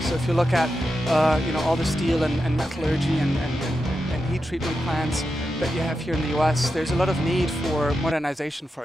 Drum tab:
HH |o-o-o-o-|--------|--------|--------|
SD |o-o-o-o-|--o---o-|--o---o-|--o---o-|
FT |--------|oooooooo|oooooooo|oooooooo|
BD |o--o-o-o|o--o-o-o|o---o---|o--o-o-o|